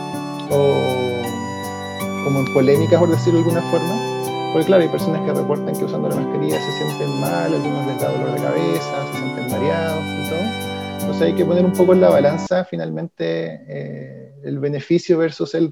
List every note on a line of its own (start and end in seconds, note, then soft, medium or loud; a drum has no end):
0.00 0.46 D3 medium
0.00 3.45 D3 medium
0.00 0.46 F#3 medium
0.00 0.47 A3 medium
0.00 0.12 D4 medium
0.00 0.47 F#4 medium
0.00 0.49 F#4 medium
0.00 0.47 A4 medium
0.00 3.46 D5 medium
0.00 0.47 A5 loud
0.13 0.46 D4 medium
0.13 shaker medium
0.34 shaker soft
0.48 2.74 G2 medium
0.48 3.47 B3 medium
0.48 7.96 G4 medium
0.48 3.46 B4 medium
0.48 1.25 G5 loud
0.48 shaker medium
0.72 shaker soft
0.89 shaker medium
1.08 shaker soft
1.23 3.50 D4 medium
1.23 2.00 B5 loud
1.23 shaker medium
1.63 3.46 B3 medium
1.63 shaker medium
1.83 shaker soft
1.99 4.99 G3 medium
1.99 2.77 D6 loud
1.99 shaker loud
2.37 shaker medium
2.57 shaker soft
2.74 3.12 A2 medium
2.74 3.50 B5 medium
2.74 shaker medium
3.12 3.50 B2 medium
3.12 shaker medium
3.47 6.49 C3 medium
3.47 6.45 E3 medium
3.47 6.45 C4 medium
3.47 6.12 G4 medium
3.47 7.94 C5 medium
3.47 4.28 A5 loud
3.47 shaker medium
3.69 shaker soft
3.86 shaker medium
4.06 shaker soft
4.24 6.13 E4 medium
4.24 5.38 G5 loud
4.24 shaker loud
4.61 6.12 C4 medium
4.61 shaker medium
4.81 shaker soft
4.99 6.45 G3 medium
4.99 shaker medium
5.35 shaker medium
5.55 shaker soft
5.74 shaker loud
6.11 6.46 C4 medium
6.11 6.46 E4 medium
6.11 6.50 G4 medium
6.11 shaker medium
6.50 7.95 D3 medium
6.50 12.46 D3 medium
6.50 9.46 A3 medium
6.50 8.00 G4 medium
6.50 6.91 B5 loud
6.50 shaker loud
6.70 shaker soft
6.88 7.66 A5 loud
6.88 shaker medium
7.07 shaker soft
7.24 8.77 D4 medium
7.24 shaker loud
7.63 7.96 C4 medium
7.63 8.03 G5 loud
7.82 shaker soft
7.98 9.46 D3 medium
7.98 9.47 F#4 medium
7.98 9.47 C5 medium
7.98 shaker loud
8.02 9.46 A4 medium
8.02 8.38 F#5 medium
8.38 9.15 D5 loud
8.38 shaker medium
8.57 shaker soft
8.74 9.46 F#4 medium
8.74 shaker loud
9.12 9.46 C4 medium
9.12 9.49 F#5 medium
9.12 shaker medium
9.48 12.47 G2 medium
9.48 12.46 B3 medium
9.48 12.46 G4 medium
9.48 12.46 B4 medium
9.48 12.13 B4 medium
9.48 11.70 G5 loud
9.48 shaker loud
9.88 shaker medium
10.07 shaker soft
10.25 12.13 D4 medium
10.25 shaker medium
10.44 shaker soft
10.61 12.13 B3 medium
10.61 shaker medium
10.80 shaker soft
10.99 12.46 G3 medium
10.99 shaker medium
11.19 shaker soft
11.37 shaker medium
11.74 12.47 E4 medium
11.74 shaker medium
11.93 shaker soft
12.10 shaker medium
12.15 12.46 B3 medium
12.15 12.47 D4 medium
12.15 12.47 B4 medium
12.29 shaker soft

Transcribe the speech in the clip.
o como en polémicas, por decirlo de alguna forma. Porque claro, hay personas que reportan que usando la mascarilla se sienten mal, algunos les da dolor de cabeza, se sienten mareados y todo. Entonces hay que poner un poco en la balanza finalmente eh, el beneficio versus el